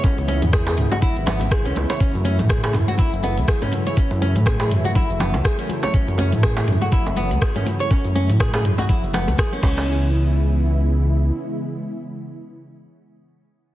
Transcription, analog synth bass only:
X:1
M:4/4
L:1/16
Q:"Swing 16ths" 1/4=122
K:C#m
V:1 name="Analog synth bass" clef=bass
z C,,2 E,,3 C,, z2 G,,, G,,,3 C,, C,, z | z F,,2 A,,3 F,, z2 F,,,2 C,, z4 | z F,,2 A,,3 F,, z2 F,,,2 C,, z4 | z F,,2 A,,3 F,, z2 F,,,2 C,, z4 |
z F,,2 A,,3 F,, z2 F,,,2 C,, z2 C,,2- | C,,12 z4 | z16 |]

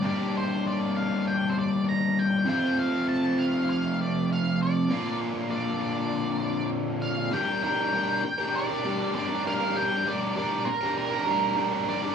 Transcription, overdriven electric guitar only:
X:1
M:4/4
L:1/16
Q:1/4=99
K:Gm
V:1 name="Overdriven electric guitar"
[G,,D,G,B,DG]16 | [F,,C,F,A,CF]16 | [B,,D,B,DF]16 | [G,DGB] [DGB] [G,DGB]2 [G,DGB]3 [DGB]2 [DGB] [G,DGB]2 [G,DGB] [DGB] [G,DGB] [DGB] |
[G,DGB] [DGB] [G,DGB]2 [G,DGB]3 [DGB]2 [DGB] [G,DGB]2 [G,DGB] [DGB] [G,DGB] [DGB] |]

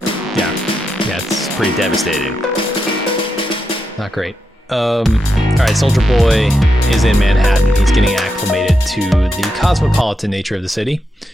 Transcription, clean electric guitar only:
X:1
M:4/4
L:1/16
Q:"Swing 16ths" 1/4=96
K:G#m
V:1 name="Clean electric guitar"
[B,DFA]2 [B,DFA] z6 z [B,DFA]6- | [B,DFA]2 [B,DFA] z12 z | z2 [B,DFA] z6 z [B,DFA]6- | [B,DFA]2 [B,DFA] z12 z |]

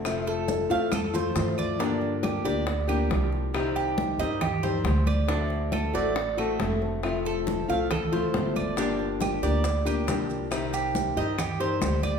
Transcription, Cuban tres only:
X:1
M:4/4
L:1/8
Q:1/4=138
K:Gm
V:1 name="Cuban tres"
z A2 f A c2 d | D2 G d2 G2 z | z G2 e G c2 d | D2 A d2 A2 z |
z A2 f A c2 d | D2 G d2 G2 z | z G2 e G c2 d |]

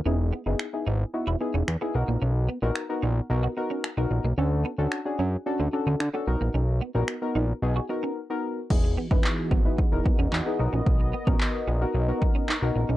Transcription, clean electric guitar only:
X:1
M:4/4
L:1/16
Q:1/4=111
K:B
V:1 name="Clean electric guitar"
C z B, z3 D z2 E z C z B, z A, | C z B, z3 D z2 F z C z B, z A, | C z B, z3 C z2 =D z C z B, z A, | C z B, z3 D z2 F z C z4 |
z2 B, C z2 B, z3 B, C D z2 C | z2 B, C z2 B, z3 B, C D z2 C |]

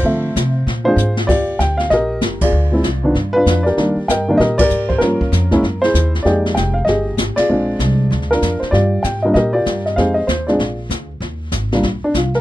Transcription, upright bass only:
X:1
M:4/4
L:1/8
Q:"Swing" 1/4=193
K:Bbmix
V:1 name="Upright bass" clef=bass
D,2 C,2 B,,2 A,,2 | [K:Eb] E,,2 D,,2 B,,,2 G,,,2 | D,,2 C,,2 G,,2 F,,2 | E,, z G,,2 B,,2 A,,2 |
G,, z F,,2 _G,,2 E,,2 | F,,2 F,,,2 G,,,2 A,,, z | B,,,2 C,,2 D,,2 F,, z | G,,2 A,,2 B,,2 G,,2 |
F,,2 E,,2 B,,,2 D,,2 | E,,2 A,,,2 B,,, z C,,2 |]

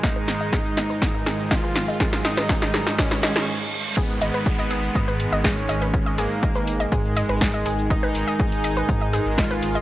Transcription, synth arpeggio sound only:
X:1
M:4/4
L:1/16
Q:1/4=122
K:G#m
V:1 name="Synth arpeggio sound"
d B z d G z d B z d G z d B z d | G z d B z d G z d B d G z4 | G z d B z d G z d B z d G z d B | z d G z d B z d G z d B z d G z |
d B z d G z d B z d G z d B z d |]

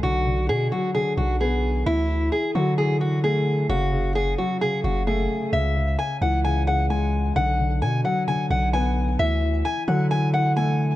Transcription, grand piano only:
X:1
M:4/4
L:1/8
Q:1/4=131
K:C#phr
V:1 name="Grand piano" clef=bass
D, D,2 F, D, D, B,2 | E, E,2 F, E, E, A,2 | C, C,2 F, C, C, A,2 | C, C,2 E, C, C, G,2 |
D, D,2 F, D, D, B,2 | E, E,2 F, E, E, A,2 |]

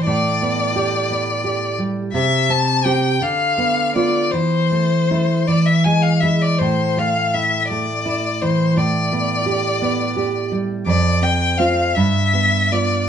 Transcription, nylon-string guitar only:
X:1
M:6/8
L:1/8
Q:3/8=56
K:Gmix
V:1 name="Nylon-string guitar"
A,, B, G B, G G, | C, C [CG] D, B, [B,F] | E, A, [A,E] E, ^G, [G,E] | A,, A, E A, E E, |
A,, B, G B, G G, | F,, C [CF] G,, B, [B,F] |]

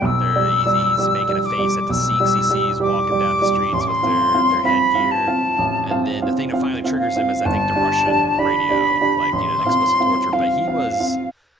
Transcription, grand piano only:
X:1
M:4/4
L:1/8
Q:1/4=65
K:Flyd
V:1 name="Grand piano"
(3B,,, [G,Gd] [G,Gd] (3[G,Gd] [G,Gd] [G,Gd] (3B,,, [G,Gd] [G,Gd] (3[G,Gd] [G,Gd] [G,Gd] | (3A,,, [CFf] [CFf] (3[CFf] [CFf] [CFf] (3A,,, [CFf] [CFf] (3[CFf] [CFf] [CFf] | (3G,,, [DGd] [DGd] (3[DGd] [DGd] [DGd] (3A,,, [CFf] [CFf] (3[CFf] [CFf] [CFf] |]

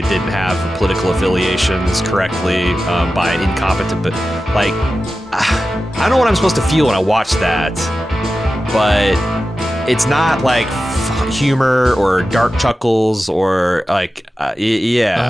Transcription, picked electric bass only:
X:1
M:4/4
L:1/16
Q:1/4=132
K:Am
V:1 name="Picked electric bass" clef=bass
A,,,2 A,,,2 E,,2 z A,,,3 C,, A,,, B,,,2 C,,2 | A,,,2 A,,,2 E,,2 z A,,,3 C,, A,,, B,,,2 C,,2 | A,,,2 A,,,2 E,,2 z A,,,3 C,, A,,, z4 | A,,,2 A,,,2 E,,2 z A,,,3 C,, A,,, z4 |
A,,,2 A,,,2 E,,2 z A,,,3 C,, A,,, B,,,2 C,,2 | A,,,2 A,,,2 E,,2 z A,,,3 C,, A,,, B,,,2 C,,2 | A,,,2 D,, A,,, z6 z A,,, A,,,2 E,, A,,, |]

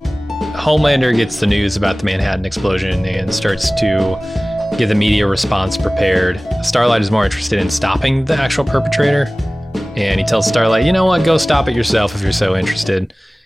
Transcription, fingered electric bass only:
X:1
M:4/4
L:1/8
Q:"Swing" 1/4=167
K:Dlyd
V:1 name="Fingered electric bass" clef=bass
D,,4 A,,,4 | D,,4 C,,2 B,,,2 | A,,,4 E,,,4 | A,,,4 B,,,2 C,,2 |
D,,4 A,,,4 | D,,2 D,,2 C,,2 B,,,2 | A,,,4 E,,,4 | A,,,4 E,,,4 |
D,,4 A,,,4 |]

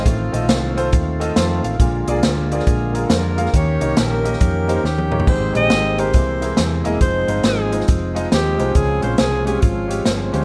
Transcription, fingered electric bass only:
X:1
M:4/4
L:1/8
Q:"Swing" 1/4=138
K:Fm
V:1 name="Fingered electric bass" clef=bass
=A,,, B,,, C,,2 E,,2 F,, A,,, | B,,, C,, =D,,2 B,,,2 F,,2 | E,, C,, B,,,2 F,,2 E,,2 | A,,, B,,, A,,,2 C,,2 =E,, =E,,, |
F,,, G,,, A,,,2 F,,,2 E,, C,, | D,, B,,, C,,2 A,,,2 G,,, =D,, |]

